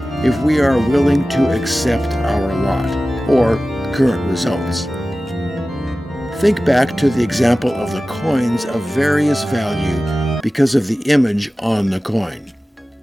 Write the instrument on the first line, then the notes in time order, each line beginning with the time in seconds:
pipe organ
0.10 F2 F3 D4 F5
0.29 E2 E3
0.49 F2 F3 C4 C5
0.69 G2 G3 A#4
0.89 F2 F3 D4 A4
1.29 E2 E3 E4 G4
1.48 A4
1.68 D2 D3 F4 A#4
2.08 C5
2.28 D5
2.48 C2 C3 E4 C5
2.87 A#4
3.08 A4
3.27 E2 E3 D4 G4
3.48 C5
3.67 G2 G3 A#4
4.07 F2 F3 C4 A4
4.47 E2 E3
4.87 G2 G3 A#4
5.28 F2 F3
5.48 E2 E3
5.68 D2 D3 C5
6.08 C2 C3 A#4
6.29 E2 E3
6.48 F2 F3 A4
6.88 G2 G3 C5
7.08 A3
7.28 F#2 F#3 D5
7.68 G2 G3 E5
7.88 D5
8.08 A3 C5
8.47 A#4
8.67 C5
8.87 G2 G3 D5
9.26 E5
9.46 F5
9.65 D#2 D#3 G4 G5
10.05 F5
10.25 D#5